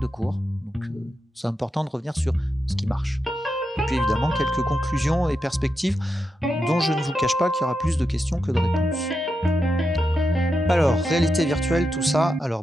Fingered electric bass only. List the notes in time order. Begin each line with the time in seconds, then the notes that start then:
0.22 G2
0.75 A#2
2.17 D#2
2.34 C2
2.70 G2
2.87 C2
3.77 C2
4.30 A#1
4.65 C2
5.00 C2
5.53 C2
5.89 G2
6.42 A#2
7.84 D#2
8.02 C2
8.37 G2
8.54 F2
9.43 F2
9.95 D#2
10.30 F2
10.65 F2
11.19 F2
11.54 C2
12.06 D3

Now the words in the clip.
de cours. Donc euh, c'est important de revenir sur ce qui marche. Et puis évidemment, quelques conclusions et perspectives dont je ne vous cache pas qu'il y aura plus de questions que de réponses. Alors, réalité virtuelle, tout ça. Alors,